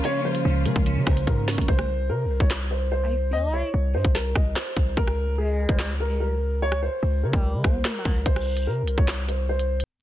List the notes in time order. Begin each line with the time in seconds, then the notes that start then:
Already playing: C#3 F3 G#3 A#3 C#4 F4
0.04 C#3 C#5, closed hi-hat
0.24 F3 C5
0.35 closed hi-hat
0.45 C#2 C#3
0.65 C#3 G#3 A#4, closed hi-hat
0.76 C#2, kick
0.86 C#3, closed hi-hat
0.96 C#3
1.07 C2 A#3 C5, kick, cross-stick
1.17 closed hi-hat
1.27 G#2 A#4, kick, closed hi-hat
1.48 C#4, snare, closed hi-hat, open hi-hat
1.55 C#2, kick, closed hi-hat
1.61 closed hi-hat
1.68 C2 C5, kick
1.79 cross-stick
2.09 C3 A#4
2.25 C2
2.40 C2 C#5, kick
2.50 snare, clap
2.71 C5
2.92 C5
3.33 D#2 D#5
3.48 C2
3.54 C#5
3.74 C2
3.94 G2 C5
4.05 C2, kick
4.15 A#4, snare
4.35 C2 D#5, kick, cross-stick
4.56 C5, snare, clap
4.77 C2, kick
4.97 C#2 A#4, kick
5.07 cross-stick
5.38 G#4
5.69 C#2 C5, kick
5.79 snare, clap
6.00 A#4
6.20 A#4
6.62 C#5
6.72 cross-stick
6.83 C5
7.03 C#2
7.23 C#3 A#4
7.33 C#2, kick
7.54 C#3
7.64 C2 C5, kick, cross-stick
7.85 A#4, snare, clap
8.05 C#2, kick
8.26 C2 C5, kick, closed hi-hat
8.36 cross-stick
8.57 closed hi-hat
8.67 C3 A#4
8.82 C2
8.88 closed hi-hat
8.98 C2 C#5, kick
9.08 snare, clap, closed hi-hat
9.28 C5, closed hi-hat
9.49 C5
9.59 closed hi-hat
9.80 closed hi-hat